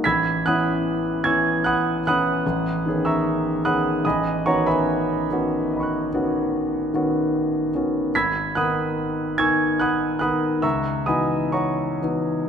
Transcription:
<<
  \new Staff \with { instrumentName = "Grand piano" } { \time 5/4 \key gis \minor \tempo 4 = 74 << { <b'' e''' gis''' b'''>8 <fis'' b'' dis''' fis'''>4 <gis'' cis''' e''' gis'''>8 <fis'' b'' dis''' fis'''>8 <fis'' b'' dis''' fis'''>4~ <fis'' b'' dis''' fis'''>16 <e'' ais'' cis''' e'''>8. <fis'' b'' dis''' fis'''>8 | <dis'' gis'' b'' dis'''>8 <cis'' fis'' ais'' cis'''>16 <b' e'' gis'' b''>1~ <b' e'' gis'' b''>16 | <b'' e''' gis''' b'''>8 <fis'' b'' dis''' fis'''>4 <gis'' cis''' e''' gis'''>8 <fis'' b'' dis''' fis'''>8 <fis'' b'' dis''' fis'''>8 <e'' ais'' cis''' e'''>8 <dis'' gis'' b'' dis'''>8 <cis'' fis'' ais'' cis'''>4 | } \\ { r1 r4 | r2 <dis'' b'' cis''' fis'''>2. | r1 r4 | } >> }
  \new Staff \with { instrumentName = "Grand piano" } { \time 5/4 \key gis \minor a,,8 <e b cis' e'>4 <e b cis' e'>4 <e b cis' e'>8 a,,8 <dis b cis' gis'>4 <dis b cis' gis'>8 | a,,8 <dis b cis' fis'>4 <dis b cis' fis'>4 <dis b cis' fis'>4 <dis b cis' fis'>4 <dis b cis' fis'>8 | gis,,8 <dis b dis' ais'>4 <dis b dis' ais'>4 <dis b dis' ais'>8 cis,8 <e b dis' fis'>4 <e b dis' fis'>8 | }
>>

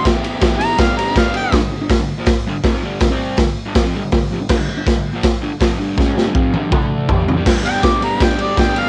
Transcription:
<<
  \new Staff \with { instrumentName = "Harmonica" } { \time 4/4 \key g \major \tempo 4 = 162 r4. bes''8 f''8 bes''8 f''8 g''8 | r1 | r1 | r1 |
r1 | r8 g''8 d'''8 bes''8 g''8 d''8 g''8 f''8 | }
  \new Staff \with { instrumentName = "Overdriven electric guitar" } { \clef bass \time 4/4 \key g \major <e b e' g'>8 <e b e' g'>8 <e b e' g'>8 <e b e' g'>8 <g b d' g'>8 <g b d' g'>8 <g b d' g'>8 <g b d' g'>8 | <g, d>16 <g, d>16 <g, d>16 <g, d>8 <g, d>8 <bes, f>16 r8 <g, d>16 r16 <f, c f>8 <g, d g>8 | <g, d>16 <c g c'>8. <g, d>8 r16 <g, d>16 <bes, f>16 <f c'>16 <g, d>16 <g, d>16 <g, d>8 <f, c>16 <g, d>16 | <g, d>16 <g, d>16 <g, d>16 <g, d>8 <g, d>8 <bes, f>16 r8 <g, d>16 r16 <f, c f>8 <g, d g>8 |
<cis aes cis'>8 <c g>16 <g, d>16 <f, c f>8 <g, d g>8 <d a d'>4 <g, d g>8 <f, c>16 <c g>16 | <g b d' g'>8 <g b d' g'>8 <g b d' g'>8 <g b d' g'>8 <g b d' g'>8 <g b d' g'>8 <g b d' g'>8 <g b d' g'>8 | }
  \new DrumStaff \with { instrumentName = "Drums" } \drummode { \time 4/4 <bd cymr sn>8 cymr8 <bd cymr sn>8 cymr8 <bd cymr sn>8 cymr8 <bd cymr sn>8 cymr8 | <hho bd sn>4 <hho bd sn>4 <hho bd sn>4 <hho bd sn>4 | <hho bd sn>4 <hho bd sn>4 <hho bd sn>4 <hho bd sn>4 | <cymc bd sn>4 <hho bd sn>4 <hho bd sn>4 <hho bd sn>4 |
<bd sn>8 sn8 bd8 tommh8 <bd toml>4 <bd tomfh>8 tomfh8 | <cymc bd sn>8 cymr8 <bd cymr sn>8 cymr8 <bd cymr sn>8 cymr8 <bd cymr sn>8 cymr8 | }
>>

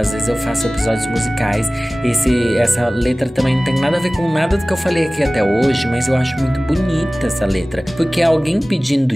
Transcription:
<<
  \new Staff \with { instrumentName = "Clarinet" } { \time 6/8 \key b \dorian \tempo 4. = 54 e''4 fis''4 e''8 e''8 | b'4 r8 b''4 a''8 | gis''4 fis''4. e''8 | d''4 r8 d''4 r8 | }
  \new Staff \with { instrumentName = "Nylon-string guitar" } { \time 6/8 \key b \dorian << { a'8 cis'16 e'16 a'4. cis'8 | fis'4 fis'2 | gis'8 gis'8 gis'4. e'8 | fis'8 d'8 fis'4. b8 | } \\ { a,4. r4. | b,4. b,8 cis8 d8 | e4. r4. | b,4. r4. | } >> }
  \new Staff \with { instrumentName = "Cello" } { \clef bass \time 6/8 \key b \dorian cis4 cis4 cis8 cis8 | fis,4 r8 fis4 fis8 | e4 b,4. cis8 | b,4 r8 b,4 r8 | }
  \new Staff \with { instrumentName = "Upright bass" } { \clef bass \time 6/8 \key b \dorian a,,4. a,,4 a,,8 | b,,4. b,,4 b,8 | e,4. e,4 cis,8 | b,,4. b,,4 b,8 | }
  \new DrumStaff \with { instrumentName = "Drums" } \drummode { \time 6/8 <hh bd>8 hh8 <hh bd>8 <hh sn>8 hh8 hh8 | <hh bd>8 hh8 <hh bd>8 <hh sn>8 hh8 hh8 | <hh bd>8 hh8 <hh bd>8 <hh sn>8 hh8 hh8 | <hh bd>8 hh8 <hh bd>8 <hh sn>8 hh8 hh8 | }
>>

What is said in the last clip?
Às vezes eu faço episódios musicais. Esse, essa letra também não tem nada a ver com nada do que eu falei aqui até hoje, mas eu acho muito bonita essa letra. Porque é alguém pedindo